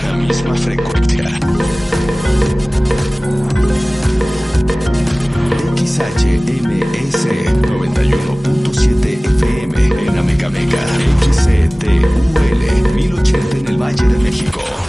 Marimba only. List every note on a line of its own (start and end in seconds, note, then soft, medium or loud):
0.13 0.25 C#3 medium
0.13 0.25 F3 medium
0.13 0.26 A#3 medium
0.13 0.26 F4 medium
0.46 0.58 C#3 medium
0.46 0.58 F3 medium
0.46 0.58 A#3 medium
0.46 0.58 F4 medium
0.95 1.40 D#3 medium
0.95 1.40 F#3 medium
0.95 1.40 A#3 medium
0.95 1.40 F4 loud
1.44 1.89 D#3 medium
1.44 1.89 F#3 medium
1.44 1.89 A#3 medium
1.44 1.89 F4 medium
1.92 2.23 D#3 medium
1.92 2.23 F#3 medium
1.92 2.23 A#3 medium
1.92 2.23 F4 medium
2.25 2.70 C#3 medium
2.25 2.70 G#3 medium
2.25 2.70 A#3 medium
2.25 2.70 F#4 loud
2.74 2.86 C#3 medium
2.74 2.86 G#3 medium
2.74 2.86 A#3 medium
2.74 2.87 F#4 medium
3.23 3.35 C#3 medium
3.23 3.35 G#3 medium
3.23 3.35 A#3 medium
3.23 3.35 F#4 medium
3.55 4.01 D#3 medium
3.55 4.01 G#3 medium
3.55 4.01 B3 medium
3.55 4.01 F#4 medium
4.04 4.50 D#3 medium
4.04 4.50 G#3 medium
4.04 4.50 B3 medium
4.04 4.50 F#4 medium
4.53 4.83 D#3 medium
4.53 4.84 G#3 medium
4.53 4.84 B3 medium
4.53 4.84 F#4 medium
4.86 5.31 C#3 medium
4.86 5.31 F3 medium
4.86 5.31 A#3 medium
4.86 5.31 F4 loud
5.35 5.47 C#3 medium
5.35 5.47 F3 medium
5.35 5.47 A#3 medium
5.35 5.47 F4 medium
5.67 5.80 C#3 medium
5.67 5.80 F3 medium
5.67 5.80 A#3 medium
5.67 5.80 F4 medium
6.16 6.61 D#3 medium
6.16 6.62 F#3 medium
6.16 6.62 A#3 medium
6.16 6.62 F4 loud
6.65 7.10 D#3 medium
6.65 7.10 F#3 medium
6.65 7.10 A#3 medium
6.65 7.11 F4 medium
7.14 7.44 D#3 medium
7.14 7.44 F#3 medium
7.14 7.44 A#3 medium
7.14 7.45 F4 medium
7.47 7.92 C#3 loud
7.47 7.92 G#3 medium
7.47 7.92 A#3 medium
7.47 7.92 F#4 loud
7.96 8.08 C#3 medium
7.96 8.08 G#3 medium
7.96 8.08 A#3 medium
7.96 8.08 F#4 medium
8.45 8.57 C#3 medium
8.45 8.57 G#3 medium
8.45 8.57 A#3 medium
8.45 8.57 F#4 medium
8.77 9.22 D#3 medium
8.77 9.22 G#3 medium
8.77 9.23 B3 medium
8.77 9.23 F#4 loud
9.26 9.71 D#3 medium
9.26 9.71 G#3 medium
9.26 9.71 B3 medium
9.26 9.72 F#4 medium
9.75 10.05 D#3 medium
9.75 10.05 G#3 medium
9.75 10.05 B3 medium
9.75 10.06 F#4 medium
10.08 10.53 C#3 medium
10.08 10.53 F3 medium
10.08 10.53 A#3 medium
10.08 10.53 F4 loud
10.57 10.69 C#3 medium
10.57 10.69 F3 medium
10.57 10.69 A#3 medium
10.57 10.69 F4 medium
10.89 11.01 C#3 medium
10.89 11.02 F3 medium
10.89 11.02 A#3 medium
10.89 11.02 F4 medium
11.38 11.83 D#3 medium
11.38 11.83 F#3 medium
11.38 11.83 A#3 medium
11.38 11.83 F4 loud
11.87 12.32 D#3 medium
11.87 12.32 F#3 medium
11.87 12.32 A#3 medium
11.87 12.32 F4 medium
12.36 12.66 D#3 medium
12.36 12.66 F#3 medium
12.36 12.66 A#3 medium
12.36 12.66 F4 medium
12.69 13.14 C#3 medium
12.69 13.14 G#3 medium
12.69 13.14 A#3 medium
12.69 13.14 F#4 loud
13.17 13.30 C#3 medium
13.17 13.30 G#3 medium
13.17 13.30 A#3 medium
13.17 13.30 F#4 medium
13.66 13.79 C#3 medium
13.66 13.79 G#3 medium
13.66 13.79 A#3 medium
13.66 13.79 F#4 medium
13.99 14.44 D#3 medium
13.99 14.44 G#3 medium
13.99 14.44 B3 medium
13.99 14.44 F#4 loud
14.48 14.51 D#3 medium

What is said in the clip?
La misma frecuencia. XHMS 91.7 FM en Amecameca. XCTUL 1080 en el Valle de México.